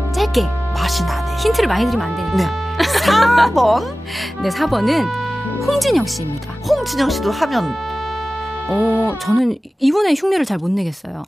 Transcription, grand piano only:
Already playing: G3 D4 F4 G4 A4 E5
3.03 G3 D4
3.10 E4 B4
5.44 A3
5.48 C#4 G4
5.55 B4
7.07 A3 D4 F#4 C#5

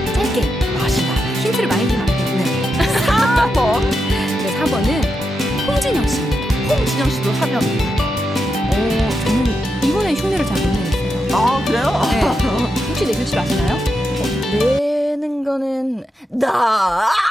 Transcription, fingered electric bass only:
0.05 G2
0.15 D2
0.61 C2
0.80 A1
1.16 C3
1.25 C3
1.71 A2
1.90 E2
2.08 C3
2.26 C3
2.53 G2
2.73 E2
2.81 A1
2.99 C3
3.09 G2
3.55 G1
3.73 E1
4.10 G2
4.19 G2
4.66 E2
4.84 B1
5.03 G2
5.21 G2
5.50 D2
5.68 B1
5.77 E1
5.97 G2
6.04 D2
6.50 C2
6.70 A1
7.05 C3
7.16 C3
7.62 A2
7.79 E2
7.98 G1
8.17 G2
8.45 D2
8.64 B1
8.72 E1
8.91 G2
9.00 D2
9.09 A1
9.26 G1
9.45 G1
9.62 B1
9.90 G1
10.18 B1
10.36 B1
10.64 B1
11.00 B1
11.37 D2
11.55 D2
11.83 D2
11.92 D2
12.12 G2
12.21 G1
12.40 G1
12.58 B1
12.87 G1
13.13 B1
13.32 B1
13.59 B1
13.96 B1
14.32 D2
14.52 D2

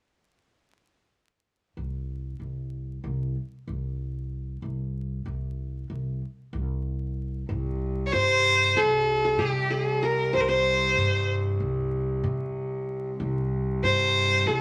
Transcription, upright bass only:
1.77 C2
2.40 C2
3.04 C2
3.67 C2
4.62 C2
5.26 C2
5.90 C2
6.53 C2
7.49 C2
8.13 G2
8.76 C2
9.38 C3
10.34 C2
10.96 G2
11.60 C2
12.24 C3
13.20 C2
13.82 G2
14.46 C2

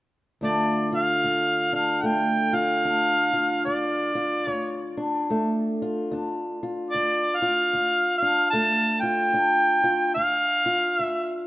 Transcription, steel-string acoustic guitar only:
0.41 D2 D3 A3 D4 F4
0.92 F4
1.24 D2
1.73 D4
2.03 D2 A3
2.53 F4
2.85 D2 D4
3.33 F4
3.66 D2
4.15 F4
4.47 D2
4.97 D4
5.30 D2 A3
5.82 F4
6.11 D2 D4
6.63 F4
6.94 D2
7.42 F4
7.73 D2
8.22 D4
8.53 D2 A3
9.03 F4
9.33 D2 D4
9.84 F4
10.16 D2
10.66 F4
10.99 D2

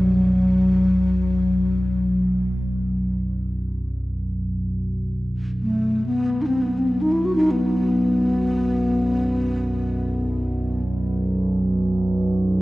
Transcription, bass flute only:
Already playing: F#3
5.62 A3
6.06 B3
6.42 D#4
6.46 C4
6.62 B3
6.77 C4
6.88 B3
7.01 D#4
7.12 E4
7.25 F#4
7.36 D#4
7.51 B3

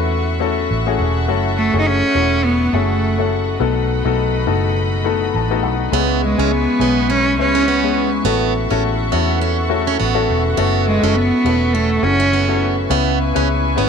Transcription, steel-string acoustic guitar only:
5.93 B3
6.39 C#4
6.81 B3
7.10 C#4
7.55 C#4
7.68 B3
8.25 B3
8.70 C#4
9.12 B3
9.41 C#4
9.87 C#4
10.00 B3
10.57 B3
11.04 C#4
11.46 B3
11.75 C#4
12.20 C#4
12.33 B3
12.91 B3
13.36 C#4
13.78 B3

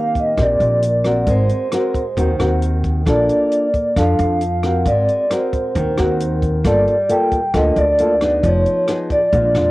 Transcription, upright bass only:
0.37 A#1
0.60 A#1
1.27 G#1
2.17 D#2
2.40 D#2
3.07 A#1
3.96 F2
4.19 F2
4.86 G#1
5.76 D#2
5.98 D#2
6.65 G1
7.54 D2
7.76 D2
8.43 F1
9.33 A#1
9.55 F2

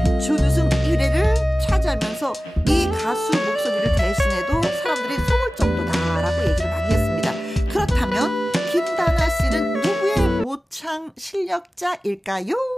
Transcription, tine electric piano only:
0.03 G3 C4 F4 A4
2.65 A3 D4 G4 B4
5.59 A3 D4 G4 D5
6.89 A3 D4 G4 B4
8.19 A3 D4 G4 B4
9.50 A3 D4 G4 B4
10.16 B3 E4 A4 C#5

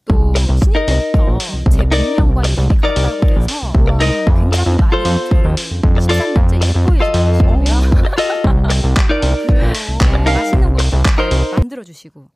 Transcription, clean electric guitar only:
0.35 muted clean electric guitar stroke
0.49 muted clean electric guitar stroke
0.61 muted clean electric guitar stroke
0.75 D#4 A#4 D#5
1.79 muted clean electric guitar stroke
1.91 D#4 A#4 D5
2.43 muted clean electric guitar stroke
2.57 muted clean electric guitar stroke
2.70 muted clean electric guitar stroke
2.83 D#4 A#4 D5
3.87 muted clean electric guitar stroke
4.00 D#4 A#4 D#5
4.52 muted clean electric guitar stroke
4.66 muted clean electric guitar stroke
4.78 muted clean electric guitar stroke
4.92 F4 A4 C5
5.96 muted clean electric guitar stroke
6.09 F4 A4 D5
6.61 muted clean electric guitar stroke
6.74 muted clean electric guitar stroke
6.87 muted clean electric guitar stroke
7.00 F4 A4 D#5
8.05 muted clean electric guitar stroke
8.18 F4 A4 D#5
8.70 muted clean electric guitar stroke
8.83 muted clean electric guitar stroke
8.96 muted clean electric guitar stroke
9.09 D#4 A#4 D5
10.14 muted clean electric guitar stroke
10.26 D#4 A#4 F5
10.78 muted clean electric guitar stroke
10.92 muted clean electric guitar stroke
11.05 muted clean electric guitar stroke
11.18 D#4 A#4 C5

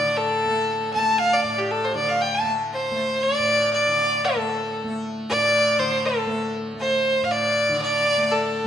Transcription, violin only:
Already playing: D5
0.17 A4
0.94 A5
1.18 F5
1.33 D5
1.58 G4
1.71 A4
1.84 C5
1.95 D5
2.09 F5
2.21 G5
2.35 A5
2.73 C5
3.23 D5
3.73 D5
4.24 A4
5.29 D5
5.79 C5
6.05 A4
6.80 C5
7.24 F5
7.31 D5
7.82 D5
8.32 A4

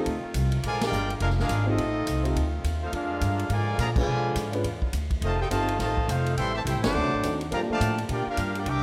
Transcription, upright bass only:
0.06 D2
0.23 muted upright bass stroke
0.34 C2
0.63 A#1
0.92 G1
1.21 F1
1.49 G#1
1.78 A1
2.07 C2
2.35 D2
2.64 D#2
2.93 F2
3.21 G2
3.49 G#2
3.78 A#2
4.06 B2
4.35 G#2
4.64 E2
4.93 D2
5.21 F1
5.51 G1
5.79 A1
6.08 F1
6.37 A1
6.65 C2
6.75 A1
6.84 G1
6.94 D2
7.03 C2
7.13 A1
7.23 D#2
7.52 G2
7.69 muted upright bass stroke
7.80 A2
8.09 A#2
8.27 muted upright bass stroke
8.37 G2
8.66 C2

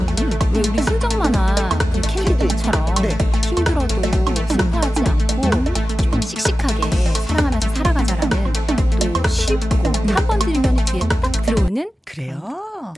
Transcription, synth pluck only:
0.08 A3
0.17 A3
0.31 A3
0.41 A3
0.55 A3
0.64 A3
0.78 A3
0.87 A3
1.01 A3
1.10 A3
1.24 A3
1.34 A3
1.48 A3
1.57 A3
1.71 A3
1.80 A3
1.94 A3
2.04 A3
2.17 A3
2.27 A3
2.41 A3
2.50 A3
2.64 A3
2.73 A3
2.87 A3
2.97 A3
3.10 A3
3.20 A3
3.34 A3
3.43 A3
3.57 A3
3.66 A3
3.80 A3
3.90 A3
4.03 A3
4.13 A3
4.27 A3
4.36 A3
4.50 A3
4.59 A3
4.73 A3
4.83 A3
4.96 A3
5.06 A3
5.20 A3
5.29 A3
5.43 A3
5.52 A3
5.66 A3
5.75 A3
5.89 A3
5.99 A3
6.13 A3
6.36 A3
6.45 A3
6.69 A3
6.83 A3
6.92 A3
7.06 C4
7.15 A3
7.29 A3
7.38 C4
7.52 A3
7.62 A3
7.76 C4
7.85 A3
7.99 A3
8.08 C4
8.22 A3
8.31 A3
8.45 C4
8.55 A3
8.69 A3
8.78 C4
8.92 A3
9.01 A3
9.15 C4
9.24 A3
9.38 A3
9.48 C4
9.62 A3
9.71 A3
9.85 C4
9.94 A3
10.08 A3
10.17 C4
10.31 A3
10.41 A3
10.55 C4
10.64 A3
10.78 A3
10.87 C4
11.01 A3
11.10 A3
11.24 C4
11.34 A3
11.48 A3
11.57 C4

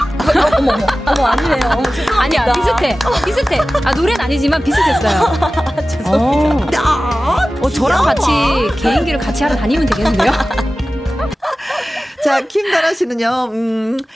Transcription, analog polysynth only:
0.27 C4 G#4 A#4
0.66 C4 G#4 C5
1.58 C4 G#4 A#4
2.37 C#4 A#4 C#5
3.16 C#4 A#4 C#5
3.56 C#4 A#4 C#5
4.48 D#4 F4 G4
4.87 D#4 F4 A#4
6.32 C#4 F4 G#4
6.71 C#4 F4 G#4
7.37 C#4 F4 G#4
8.69 C4 G#4 A#4
9.08 C4 G#4 A#4
10.53 C4 G#4 A#4
10.79 C4 C#4 A#4
10.93 C4 C#4 A#4

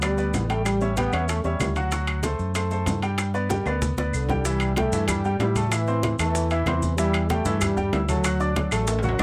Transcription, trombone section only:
0.00 G3
0.48 A3
0.64 G3
0.96 B3
1.27 A3
1.44 G3
4.13 D3
4.45 G3
4.77 A3
5.08 G3
5.40 G3
5.72 E3
6.19 E3
6.66 E3
6.97 G3
7.29 A3
7.61 G3
8.08 F#3
8.56 F#3
8.87 A3
9.03 F#3

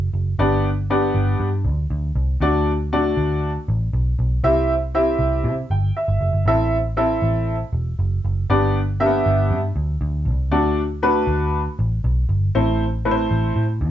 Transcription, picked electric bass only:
0.13 F#1
0.39 G1
1.15 G1
1.40 G2
1.64 D2
1.90 D2
2.15 C2
2.40 D2
3.17 D2
3.68 A1
3.93 B1
4.19 B1
4.44 C2
5.19 C2
5.44 C3
5.70 G1
6.08 G1
6.21 F#1
6.33 G1
6.45 A1
7.22 A1
7.73 E1
7.99 F#1
8.25 F#1
8.50 G1
9.26 G1
9.51 G2
9.76 D2
10.01 D2
10.25 C2
10.51 D2
11.27 D2
11.79 A1
12.04 B1
12.29 G1
12.55 A1
13.31 A1
13.56 A2
13.81 E2

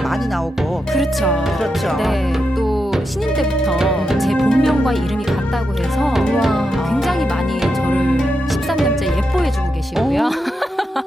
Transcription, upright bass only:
Already playing: C2
0.58 C2
1.74 C2
2.04 C2
2.92 C2
4.10 C2
4.39 C2
5.27 C2
6.44 C2
6.73 C2
7.62 C2
8.79 C2
9.08 C2
9.97 C2

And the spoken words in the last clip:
많이 나오고. 그렇죠. 그렇죠. 네. 또 신인 때부터 음. 제 본명과 이름이 같다고 해서 우와. 굉장히 많이 저를 13년째 예뻐해주고 계시고요.